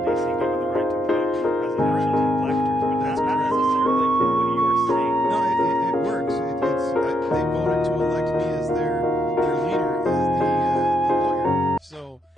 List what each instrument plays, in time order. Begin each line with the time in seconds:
Already playing: grand piano F2 C3 D#4 F4 G#4 C5, ocarina F5
0.06 grand piano D#4 F4 G#4 A#4
0.40 grand piano D#4 F4 G#4 C5
0.75 grand piano D#4 F4 G#4 C5
1.09 grand piano D#4 F4 G#4 C5
1.44 grand piano D#4 F4 G#4 A#4
1.78 grand piano G#2 D#3 C4 D#4 G#4 A#4, ocarina G#5
2.13 grand piano C4 D#4 G#4 A#4
2.47 grand piano C4 D#4 G#4 A#4, ocarina G#5
2.82 grand piano C4 D#4 G#4 A#4
3.17 grand piano C4 D#4 G#4 A#4, ocarina A#5
3.51 grand piano C4 D#4 G#4 A#4, ocarina C6
3.85 grand piano C4 D#4 G#4 A#4, ocarina C#6
4.20 grand piano A#2 F3 C#4 F4 G#4 A#4
4.56 ocarina C#6
4.88 grand piano C#4 F4 G#4 A#4, ocarina A#5
5.24 grand piano C#4 F4 G#4 C#5
5.59 grand piano C#4 F4 G#4 A#4
5.93 grand piano C#4 F4 G#4 A#4, ocarina F5
6.27 grand piano C#4 F4 G#4 C#5
6.62 grand piano C#4 F4 G#4 C5
6.95 grand piano C#4 F4 G#4 A#4
7.30 grand piano D#2 A#2 D#4 F4 F#4 A#4, ocarina D#5
7.66 grand piano D#4 F4 F#4 A#4
7.99 grand piano D#4 F4 F#4 A#4, ocarina D#5
8.34 grand piano D#4 F4 F#4 A#4
8.68 grand piano D#4 F4 F#4 A#4, ocarina F5
9.03 grand piano D#4 F4 F#4 A#4
9.37 grand piano D#4 F4 F#4 A#4
9.72 grand piano D#4 F4 F#4 A#4
10.05 grand piano F2 C3 D#4 F4 G#4 C5, ocarina G#5
10.40 grand piano D#4 F4 G#4 C5
10.75 grand piano D#4 F4 G#4 C5
11.09 grand piano D#4 F4 G#4 C5
11.44 grand piano F#2 C#3 C#4 F#4 A#4 C#5, ocarina A#5